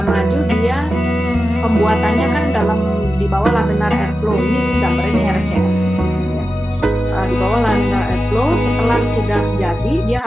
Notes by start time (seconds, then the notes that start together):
Already playing: B3 F#5
0.07 E2 F#3 E4 A#4 E5 E6
0.14 B4
0.50 B3
0.91 F#3 B3 E4 B4
1.34 E2 A#3
1.56 B3
1.75 F#3 E4 B4
2.17 F#3 E4 B4
2.60 F#3 E4 B4
3.03 C#2
3.45 D#2 D#3 F#3 B3 D#4 B4 D#5 D#6
3.91 B3
4.29 F#3 B3 D#4 A#4
4.73 D#2
5.13 F#3 G#3 D#4 C#5
5.52 F#3 G#3 D#4
5.56 F#2 F#3 B4
5.97 D#2 F#3 D#4 F#4
6.41 F#1
6.82 G#1 G#2 G#3 D#4 B4 G#5
7.27 B3
7.67 G#3 B3 D#4 B4
8.10 G#1 B3
8.51 G#3 D#4 B4
8.93 G#3 D#4 A#4
9.35 G#3 D#4 B4
9.79 A#1